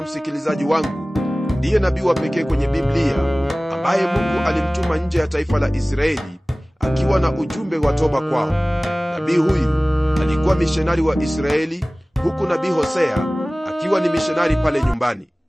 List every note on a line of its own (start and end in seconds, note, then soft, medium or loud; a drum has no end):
0.00 0.83 D#4 medium
0.16 cajon slap soft
0.48 1.14 D#3 medium
0.48 1.14 G3 medium
0.48 1.15 A#3 medium
0.48 1.44 D5 medium
0.48 cajon slap soft
0.83 1.14 C6 medium
0.83 cajon slap loud
1.15 1.49 D#3 medium
1.15 1.49 G3 medium
1.15 1.49 A#3 medium
1.15 1.50 C4 loud
1.15 1.47 D#5 medium
1.15 cajon bass medium
1.49 1.90 C2 loud
1.49 2.46 C3 medium
1.49 cajon bass loud
1.83 cajon slap soft
2.15 2.41 D#3 medium
2.15 2.41 G3 medium
2.15 2.41 A#3 medium
2.15 2.42 D4 medium
2.15 cajon slap loud
2.50 2.76 A#1 medium
2.50 3.52 C#3 loud
2.50 cajon bass medium
2.82 3.08 A1 loud
2.82 cajon slap soft
3.15 3.42 C#2 medium
3.15 3.41 F3 medium
3.15 3.41 G3 medium
3.15 3.41 C#4 soft
3.15 3.41 E4 medium
3.15 cajon slap soft
3.50 3.85 E3 loud
3.50 cajon slap loud
3.84 5.50 F3 loud
3.84 cajon slap soft
4.15 5.45 D2 medium
4.15 4.40 F3 medium
4.15 4.41 G#3 medium
4.15 4.41 C4 medium
4.15 4.41 E4 medium
4.15 cajon bass loud
4.50 cajon slap soft
4.83 cajon slap medium
5.16 cajon bass medium
5.49 6.01 G1 loud
5.49 5.90 F3 medium
5.49 5.90 G#3 medium
5.49 5.91 B3 medium
5.49 5.91 D4 medium
5.49 cajon slap soft
5.82 cajon slap soft
6.17 cajon slap loud
6.49 cajon bass medium
6.82 7.24 C2 loud
6.82 7.46 C3 loud
6.82 7.77 D#3 medium
6.82 7.77 G3 medium
6.82 7.77 A#3 medium
6.82 7.78 D4 medium
6.82 cajon bass loud
7.17 cajon slap soft
7.50 cajon slap medium
7.83 8.09 A#1 medium
7.83 8.19 D3 medium
7.83 cajon bass loud
8.16 8.52 D#3 medium
8.16 cajon slap soft
8.49 8.75 G1 medium
8.49 8.83 F3 medium
8.49 cajon slap soft
8.83 9.19 F3 loud
8.83 cajon slap loud
9.17 11.50 D#3 medium
9.17 cajon slap soft
9.49 11.45 C2 medium
9.49 cajon bass loud
9.83 cajon slap soft
10.15 11.10 D#3 medium
10.15 11.10 G3 medium
10.15 11.11 A#3 medium
10.15 11.11 D#4 medium
10.15 cajon slap loud
10.50 cajon bass loud
10.82 cajon slap soft
11.15 11.40 D#3 medium
11.15 11.41 G3 medium
11.15 11.41 A#3 medium
11.15 11.41 D#4 medium
11.15 cajon slap soft
11.50 cajon slap loud
11.82 cajon bass medium
12.16 12.42 D#2 medium
12.16 13.47 C4 medium
12.16 cajon bass medium
12.50 cajon slap soft
12.83 cajon slap loud
13.15 13.41 F3 medium
13.15 13.41 G3 medium
13.15 13.41 A#3 medium
13.15 13.42 C4 medium
13.15 cajon bass medium
13.46 13.52 D4 medium
13.46 cajon slap soft
13.51 14.80 D#4 loud
13.82 cajon slap soft
14.17 cajon slap loud
14.50 14.65 A#1 medium
14.50 cajon slap soft
14.79 14.94 G1 medium
14.79 14.85 E4 medium
14.79 cajon bass loud
14.84 14.94 F4 loud